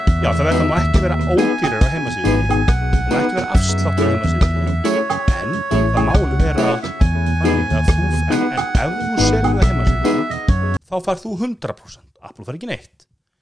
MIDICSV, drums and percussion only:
0, 0, Header, 1, 2, 480
1, 0, Start_track
1, 0, Key_signature, 4, "major"
1, 0, Tempo, 868307
1, 39, Time_signature, 4, 2, 24, 8
1, 5953, End_track
2, 0, Start_track
2, 0, Title_t, "Drums"
2, 39, Note_on_c, 9, 42, 77
2, 40, Note_on_c, 9, 36, 118
2, 94, Note_off_c, 9, 42, 0
2, 95, Note_off_c, 9, 36, 0
2, 179, Note_on_c, 9, 42, 53
2, 234, Note_off_c, 9, 42, 0
2, 284, Note_on_c, 9, 42, 67
2, 285, Note_on_c, 9, 54, 52
2, 340, Note_off_c, 9, 42, 0
2, 340, Note_off_c, 9, 54, 0
2, 423, Note_on_c, 9, 42, 49
2, 478, Note_off_c, 9, 42, 0
2, 520, Note_on_c, 9, 42, 93
2, 521, Note_on_c, 9, 36, 118
2, 527, Note_on_c, 9, 37, 120
2, 575, Note_off_c, 9, 42, 0
2, 576, Note_off_c, 9, 36, 0
2, 582, Note_off_c, 9, 37, 0
2, 666, Note_on_c, 9, 42, 50
2, 721, Note_off_c, 9, 42, 0
2, 763, Note_on_c, 9, 42, 82
2, 767, Note_on_c, 9, 54, 76
2, 818, Note_off_c, 9, 42, 0
2, 822, Note_off_c, 9, 54, 0
2, 904, Note_on_c, 9, 42, 55
2, 904, Note_on_c, 9, 76, 76
2, 905, Note_on_c, 9, 37, 60
2, 959, Note_off_c, 9, 42, 0
2, 959, Note_off_c, 9, 76, 0
2, 960, Note_off_c, 9, 37, 0
2, 1002, Note_on_c, 9, 36, 127
2, 1002, Note_on_c, 9, 42, 117
2, 1057, Note_off_c, 9, 36, 0
2, 1058, Note_off_c, 9, 42, 0
2, 1141, Note_on_c, 9, 42, 50
2, 1196, Note_off_c, 9, 42, 0
2, 1243, Note_on_c, 9, 54, 57
2, 1244, Note_on_c, 9, 42, 77
2, 1298, Note_off_c, 9, 54, 0
2, 1299, Note_off_c, 9, 42, 0
2, 1383, Note_on_c, 9, 42, 63
2, 1385, Note_on_c, 9, 76, 78
2, 1438, Note_off_c, 9, 42, 0
2, 1441, Note_off_c, 9, 76, 0
2, 1482, Note_on_c, 9, 36, 114
2, 1482, Note_on_c, 9, 37, 126
2, 1483, Note_on_c, 9, 42, 97
2, 1537, Note_off_c, 9, 36, 0
2, 1538, Note_off_c, 9, 37, 0
2, 1538, Note_off_c, 9, 42, 0
2, 1619, Note_on_c, 9, 36, 99
2, 1621, Note_on_c, 9, 42, 55
2, 1675, Note_off_c, 9, 36, 0
2, 1676, Note_off_c, 9, 42, 0
2, 1717, Note_on_c, 9, 54, 71
2, 1724, Note_on_c, 9, 42, 72
2, 1773, Note_off_c, 9, 54, 0
2, 1779, Note_off_c, 9, 42, 0
2, 1863, Note_on_c, 9, 42, 51
2, 1864, Note_on_c, 9, 37, 67
2, 1918, Note_off_c, 9, 42, 0
2, 1920, Note_off_c, 9, 37, 0
2, 1961, Note_on_c, 9, 36, 113
2, 1962, Note_on_c, 9, 42, 80
2, 2016, Note_off_c, 9, 36, 0
2, 2017, Note_off_c, 9, 42, 0
2, 2098, Note_on_c, 9, 42, 50
2, 2153, Note_off_c, 9, 42, 0
2, 2197, Note_on_c, 9, 54, 55
2, 2201, Note_on_c, 9, 42, 70
2, 2252, Note_off_c, 9, 54, 0
2, 2257, Note_off_c, 9, 42, 0
2, 2340, Note_on_c, 9, 42, 51
2, 2395, Note_off_c, 9, 42, 0
2, 2437, Note_on_c, 9, 42, 98
2, 2439, Note_on_c, 9, 36, 114
2, 2445, Note_on_c, 9, 37, 124
2, 2493, Note_off_c, 9, 42, 0
2, 2494, Note_off_c, 9, 36, 0
2, 2500, Note_off_c, 9, 37, 0
2, 2582, Note_on_c, 9, 42, 49
2, 2638, Note_off_c, 9, 42, 0
2, 2679, Note_on_c, 9, 42, 85
2, 2681, Note_on_c, 9, 54, 81
2, 2734, Note_off_c, 9, 42, 0
2, 2736, Note_off_c, 9, 54, 0
2, 2818, Note_on_c, 9, 76, 76
2, 2819, Note_on_c, 9, 42, 59
2, 2820, Note_on_c, 9, 37, 62
2, 2873, Note_off_c, 9, 76, 0
2, 2874, Note_off_c, 9, 42, 0
2, 2875, Note_off_c, 9, 37, 0
2, 2918, Note_on_c, 9, 36, 125
2, 2918, Note_on_c, 9, 42, 111
2, 2974, Note_off_c, 9, 36, 0
2, 2974, Note_off_c, 9, 42, 0
2, 3058, Note_on_c, 9, 42, 51
2, 3113, Note_off_c, 9, 42, 0
2, 3157, Note_on_c, 9, 54, 53
2, 3160, Note_on_c, 9, 42, 73
2, 3213, Note_off_c, 9, 54, 0
2, 3215, Note_off_c, 9, 42, 0
2, 3298, Note_on_c, 9, 42, 61
2, 3300, Note_on_c, 9, 76, 82
2, 3353, Note_off_c, 9, 42, 0
2, 3355, Note_off_c, 9, 76, 0
2, 3397, Note_on_c, 9, 36, 126
2, 3398, Note_on_c, 9, 37, 109
2, 3398, Note_on_c, 9, 42, 93
2, 3453, Note_off_c, 9, 36, 0
2, 3453, Note_off_c, 9, 37, 0
2, 3454, Note_off_c, 9, 42, 0
2, 3536, Note_on_c, 9, 36, 97
2, 3536, Note_on_c, 9, 42, 55
2, 3591, Note_off_c, 9, 36, 0
2, 3591, Note_off_c, 9, 42, 0
2, 3636, Note_on_c, 9, 54, 75
2, 3640, Note_on_c, 9, 46, 69
2, 3691, Note_off_c, 9, 54, 0
2, 3696, Note_off_c, 9, 46, 0
2, 3778, Note_on_c, 9, 42, 49
2, 3780, Note_on_c, 9, 37, 65
2, 3834, Note_off_c, 9, 42, 0
2, 3835, Note_off_c, 9, 37, 0
2, 3876, Note_on_c, 9, 36, 116
2, 3877, Note_on_c, 9, 42, 78
2, 3931, Note_off_c, 9, 36, 0
2, 3932, Note_off_c, 9, 42, 0
2, 4014, Note_on_c, 9, 42, 57
2, 4069, Note_off_c, 9, 42, 0
2, 4117, Note_on_c, 9, 42, 63
2, 4119, Note_on_c, 9, 54, 52
2, 4172, Note_off_c, 9, 42, 0
2, 4174, Note_off_c, 9, 54, 0
2, 4257, Note_on_c, 9, 42, 49
2, 4312, Note_off_c, 9, 42, 0
2, 4354, Note_on_c, 9, 42, 92
2, 4356, Note_on_c, 9, 36, 111
2, 4361, Note_on_c, 9, 37, 120
2, 4409, Note_off_c, 9, 42, 0
2, 4411, Note_off_c, 9, 36, 0
2, 4417, Note_off_c, 9, 37, 0
2, 4500, Note_on_c, 9, 42, 47
2, 4555, Note_off_c, 9, 42, 0
2, 4597, Note_on_c, 9, 42, 88
2, 4601, Note_on_c, 9, 54, 84
2, 4652, Note_off_c, 9, 42, 0
2, 4657, Note_off_c, 9, 54, 0
2, 4737, Note_on_c, 9, 42, 59
2, 4738, Note_on_c, 9, 37, 58
2, 4740, Note_on_c, 9, 76, 75
2, 4793, Note_off_c, 9, 42, 0
2, 4794, Note_off_c, 9, 37, 0
2, 4796, Note_off_c, 9, 76, 0
2, 4836, Note_on_c, 9, 36, 124
2, 4837, Note_on_c, 9, 42, 115
2, 4891, Note_off_c, 9, 36, 0
2, 4892, Note_off_c, 9, 42, 0
2, 4976, Note_on_c, 9, 42, 51
2, 5031, Note_off_c, 9, 42, 0
2, 5077, Note_on_c, 9, 54, 55
2, 5079, Note_on_c, 9, 42, 69
2, 5133, Note_off_c, 9, 54, 0
2, 5134, Note_off_c, 9, 42, 0
2, 5218, Note_on_c, 9, 42, 55
2, 5221, Note_on_c, 9, 76, 81
2, 5273, Note_off_c, 9, 42, 0
2, 5276, Note_off_c, 9, 76, 0
2, 5317, Note_on_c, 9, 36, 111
2, 5319, Note_on_c, 9, 37, 117
2, 5319, Note_on_c, 9, 42, 96
2, 5372, Note_off_c, 9, 36, 0
2, 5374, Note_off_c, 9, 37, 0
2, 5374, Note_off_c, 9, 42, 0
2, 5455, Note_on_c, 9, 36, 99
2, 5458, Note_on_c, 9, 42, 58
2, 5511, Note_off_c, 9, 36, 0
2, 5513, Note_off_c, 9, 42, 0
2, 5555, Note_on_c, 9, 54, 75
2, 5560, Note_on_c, 9, 42, 70
2, 5610, Note_off_c, 9, 54, 0
2, 5615, Note_off_c, 9, 42, 0
2, 5700, Note_on_c, 9, 42, 53
2, 5755, Note_off_c, 9, 42, 0
2, 5796, Note_on_c, 9, 36, 125
2, 5797, Note_on_c, 9, 42, 77
2, 5851, Note_off_c, 9, 36, 0
2, 5853, Note_off_c, 9, 42, 0
2, 5935, Note_on_c, 9, 42, 53
2, 5953, Note_off_c, 9, 42, 0
2, 5953, End_track
0, 0, End_of_file